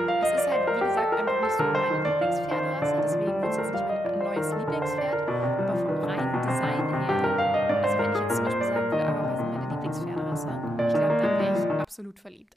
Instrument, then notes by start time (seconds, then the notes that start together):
grand piano
Already playing: F3
0.08 F5
0.23 D#5
0.38 D5
0.52 C5
0.67 A#4
0.81 G4
0.97 A4
1.12 A#4
1.27 C5
1.43 A4
1.59 D3 A#4
1.75 C5
1.90 D#3
2.05 D5
2.21 F3 F5
2.51 D#3 C5
2.82 D3 D5
2.98 D#3
3.11 F3
3.27 G3
3.43 A3 C5
3.58 A#4
3.74 G3 F5
3.89 D#5
4.04 F3 D5
4.21 C5
4.36 D#3 A#4
4.52 A4
4.68 D3 A#4
4.82 C5
4.98 D5
5.13 A#4
5.28 B2 D5
5.43 C3
5.59 G3
5.73 F3
5.89 D#3 B4
6.03 D3
6.18 C3
6.34 B2
6.48 C3 C5
6.63 D3
6.79 D#3
6.93 C3
7.09 G2 G4
7.24 A#4
7.38 F5
7.54 D#5
7.69 G#2 D5
7.84 C5
7.99 A#4
8.15 G#4
8.30 A#2 A#4
8.47 C5
8.61 D5
8.76 A#4
8.92 D#3 D#5
9.08 D3
9.24 C3
9.39 A#2
9.55 C3
9.71 D3
9.86 D#3
10.01 F3
10.16 D#3
10.32 D3
10.48 C3
10.63 A#2
10.79 A#2 D5
10.94 D#3
11.10 A#3
11.23 G#3
11.40 G3
11.55 F3
11.70 D#3